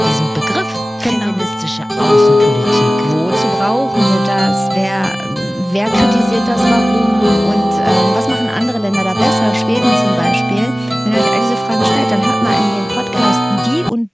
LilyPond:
<<
  \new Staff \with { instrumentName = "Harpsichord" } { \time 3/4 \key a \minor \tempo 4 = 91 a'8 d''8 c''8 b'8 a'8. g'16 | gis'8 a'8 b'4.~ b'16 r16 | c''8 f''8 e''8 d''8 c''8. a'16 | b'8 c''8 d''4.~ d''16 r16 |
\key b \phrygian c''8 fis''8 e''8 d''8 c''8. b'16 | dis''8 g''8 fis''8 e''8 d''8. c''16 | a'8 d''8 cis''8 b'8 a'8 fis'8 | }
  \new Staff \with { instrumentName = "Harpsichord" } { \time 3/4 \key a \minor <a, a c' e'>2. | <b, gis d' e'>4 <b, gis d' e'>4 <c a c' e'>4 | <c g c' e'>2. | <d, g b f'>4 <d, g b f'>4 <e, g c' e'>4 |
\key b \phrygian <a, a c' e'>2 <a, a c' fis'>4 | <b, a b fis'>2 <c g c' e'>4 | <a, fis c' fis'>4 <ais, g cis' e'>4 <b, fis b dis'>4 | }
>>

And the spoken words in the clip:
diesem Begriff Genau. feministische Außenpolitik? Wozu brauchen wir das? Wer, wer kritisiert das? Warum? Und ähm, was machen andere Länder da besser? Schweden zum Beispiel. Wenn ihr euch all diese Fragen stellt, dann hört mal in den Podcast Die und